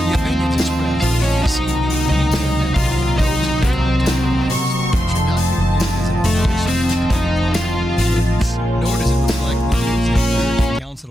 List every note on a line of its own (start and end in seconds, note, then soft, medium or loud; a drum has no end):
0.00 0.11 F2 medium
0.00 0.17 D#3 medium
0.00 0.14 F3 medium
0.00 0.15 A3 medium
0.00 0.15 C4 medium
0.00 1.40 C4 medium
0.00 0.13 D#4 medium
0.00 0.14 F4 medium
0.00 1.41 F4 medium
0.00 1.41 C5 medium
0.00 0.11 D#5 medium
0.00 4.89 D#5 medium
0.00 1.41 A5 medium
0.13 0.98 D#2 medium
0.13 0.57 D#3 soft
0.13 0.34 F3 medium
0.13 0.58 A3 soft
0.13 0.58 C4 medium
0.13 0.99 C4 medium
0.13 0.59 F4 medium
0.13 1.04 C5 medium
0.13 kick medium
0.13 hi-hat pedal medium
0.13 open hi-hat medium
0.35 0.56 F3 medium
0.58 1.02 D#3 medium
0.58 0.79 F3 medium
0.58 1.02 A3 medium
0.58 1.01 C4 medium
0.58 1.00 F4 medium
0.58 snare loud
0.58 hi-hat pedal medium
0.58 open hi-hat medium
0.58 tambourine medium
0.80 1.00 F3 medium
1.00 1.42 A#1 medium
1.00 1.44 D#3 soft
1.00 1.22 F3 medium
1.00 1.46 A3 soft
1.00 1.45 C4 soft
1.00 1.45 F4 medium
1.00 1.23 F4 medium
1.00 1.21 F5 medium
1.00 hi-hat pedal medium
1.00 open hi-hat medium
1.22 1.44 F3 medium
1.22 1.45 C#4 medium
1.22 1.43 C#5 medium
1.22 open hi-hat medium
1.43 2.07 C2 loud
1.43 1.89 C3 medium
1.43 1.87 C3 medium
1.43 1.89 D#3 medium
1.43 4.90 F#3 medium
1.43 1.89 A#3 medium
1.43 8.37 C4 medium
1.43 1.89 C4 medium
1.43 2.07 D#4 medium
1.43 1.87 F#4 medium
1.43 2.08 D#5 loud
1.43 4.90 A#5 medium
1.43 kick loud
1.43 hi-hat pedal medium
1.43 open hi-hat medium
1.67 2.10 F#3 medium
1.67 hi-hat pedal medium
1.89 2.32 C3 medium
1.89 2.32 A#3 soft
1.89 2.33 C4 soft
1.89 2.32 F#4 medium
1.89 hi-hat pedal medium
1.89 open hi-hat medium
2.09 2.72 C#2 medium
2.09 2.52 F#3 medium
2.09 2.73 D#4 medium
2.09 2.74 D#5 medium
2.31 2.75 C3 medium
2.31 4.05 D#3 medium
2.31 3.63 A#3 medium
2.31 3.63 C4 medium
2.31 snare loud
2.31 hi-hat pedal medium
2.31 open hi-hat medium
2.31 tambourine medium
2.54 2.97 F#3 medium
2.74 3.59 C2 medium
2.74 3.19 C3 medium
2.74 3.17 F4 medium
2.74 3.15 F5 medium
2.74 kick medium
2.74 hi-hat pedal medium
2.74 open hi-hat medium
2.98 3.41 F#3 medium
3.18 3.62 C3 medium
3.18 3.60 D#4 medium
3.18 3.64 D#5 medium
3.18 kick medium
3.18 hi-hat pedal medium
3.18 open hi-hat medium
3.42 3.84 F#3 medium
3.42 snare soft
3.62 4.46 C2 medium
3.62 4.06 C3 medium
3.62 4.06 A#3 soft
3.62 4.46 C4 medium
3.62 4.06 C4 medium
3.62 4.06 F#4 medium
3.62 4.46 C5 medium
3.62 kick loud
3.62 hi-hat pedal medium
3.62 open hi-hat medium
3.85 4.28 F#3 medium
4.06 4.50 C3 medium
4.06 4.50 D#3 medium
4.06 4.50 A#3 medium
4.06 4.49 C4 medium
4.06 4.49 F#4 medium
4.06 snare loud
4.06 hi-hat pedal medium
4.06 open hi-hat medium
4.06 tambourine medium
4.29 4.72 F#3 medium
4.50 4.93 C3 medium
4.50 4.93 A#3 soft
4.50 4.93 C4 medium
4.50 4.93 F#4 medium
4.50 4.91 C#6 loud
4.50 hi-hat pedal medium
4.50 open hi-hat medium
4.71 4.93 F#3 medium
4.71 open hi-hat medium
4.92 5.54 F1 loud
4.92 5.37 F2 medium
4.92 5.37 C3 medium
4.92 5.37 D#3 loud
4.92 5.15 F3 medium
4.92 5.36 A3 medium
4.92 5.35 C4 medium
4.92 10.79 F4 medium
4.92 5.35 F4 medium
4.92 8.38 D#5 medium
4.92 8.38 A5 medium
4.92 5.37 C6 loud
4.92 kick loud
4.92 hi-hat pedal medium
4.92 open hi-hat medium
5.15 5.37 F3 medium
5.15 hi-hat pedal medium
5.36 5.78 D#3 medium
5.36 5.59 F3 medium
5.36 5.79 A3 medium
5.36 5.80 C4 medium
5.36 5.80 F4 medium
5.36 5.99 A5 medium
5.36 hi-hat pedal medium
5.36 open hi-hat medium
5.58 6.19 F#1 medium
5.58 5.81 F3 medium
5.79 7.10 D#3 medium
5.79 6.01 F3 medium
5.79 7.11 A3 medium
5.79 7.10 C4 medium
5.79 7.10 F4 medium
5.79 snare loud
5.79 hi-hat pedal medium
5.79 open hi-hat medium
5.79 tambourine medium
6.03 6.24 F3 medium
6.23 7.07 F1 medium
6.23 6.46 F3 soft
6.23 6.65 A3 medium
6.23 6.68 A4 medium
6.23 hi-hat pedal medium
6.23 open hi-hat medium
6.45 6.89 F3 medium
6.45 kick medium
6.45 open hi-hat medium
6.67 7.08 C4 medium
6.67 8.38 C4 medium
6.67 7.13 C5 medium
6.67 hi-hat pedal medium
6.67 open hi-hat medium
6.89 7.10 F3 medium
6.89 snare soft
6.89 hi-hat pedal medium
7.10 7.93 F1 medium
7.10 7.53 D#3 soft
7.10 7.32 F3 medium
7.10 7.54 A3 medium
7.10 7.54 C4 medium
7.10 7.52 D#4 medium
7.10 7.54 F4 medium
7.10 7.51 D#5 medium
7.10 kick loud
7.10 hi-hat pedal medium
7.10 open hi-hat medium
7.33 7.53 F3 medium
7.54 7.98 D#3 medium
7.54 7.75 F3 medium
7.54 7.98 A3 medium
7.54 7.97 C4 medium
7.54 8.16 F4 medium
7.54 7.96 F4 medium
7.54 8.16 F5 medium
7.54 snare loud
7.54 hi-hat pedal medium
7.54 open hi-hat medium
7.54 tambourine medium
7.76 7.95 F3 medium
7.97 8.38 A1 medium
7.97 8.40 D#3 soft
7.97 8.17 F3 medium
7.97 8.41 A3 soft
7.97 8.41 C4 soft
7.97 8.41 F4 medium
7.97 hi-hat pedal medium
7.97 open hi-hat medium
8.18 8.40 F3 medium
8.40 9.03 A#1 loud
8.40 8.84 A#2 medium
8.40 8.85 F3 medium
8.40 8.85 G#3 medium
8.40 8.81 A#3 medium
8.40 8.84 C#4 medium
8.40 8.83 F4 loud
8.40 10.79 A#4 medium
8.40 10.79 C#5 medium
8.40 10.79 G#5 medium
8.40 kick loud
8.40 hi-hat pedal medium
8.40 open hi-hat loud
8.62 9.04 F4 medium
8.83 9.26 A#3 medium
8.83 9.28 C#4 medium
8.83 9.28 F4 medium
8.83 hi-hat pedal medium
8.83 open hi-hat medium
8.87 9.28 G#3 soft
9.05 9.67 C2 medium
9.05 9.47 F4 medium
9.27 10.79 F3 medium
9.27 10.60 G#3 medium
9.27 9.70 A#3 medium
9.27 10.59 C#4 medium
9.27 10.58 F4 medium
9.27 snare loud
9.27 hi-hat pedal medium
9.27 open hi-hat medium
9.27 tambourine medium
9.49 9.92 F4 medium
9.71 10.55 A#1 loud
9.71 10.13 A#3 medium
9.71 10.17 A#4 medium
9.71 kick loud
9.71 hi-hat pedal medium
9.71 open hi-hat medium
9.93 10.35 F4 medium
10.14 10.57 A#3 medium
10.14 10.79 C#4 medium
10.14 10.79 C#5 medium
10.14 kick medium
10.14 hi-hat pedal medium
10.14 open hi-hat medium
10.37 10.79 F4 medium
10.37 snare soft
10.58 10.79 A#1 medium
10.58 10.79 G#3 soft
10.58 10.79 A#3 medium
10.58 10.79 C#4 soft
10.58 10.79 F4 medium
10.58 kick loud
10.58 hi-hat pedal medium
10.58 open hi-hat medium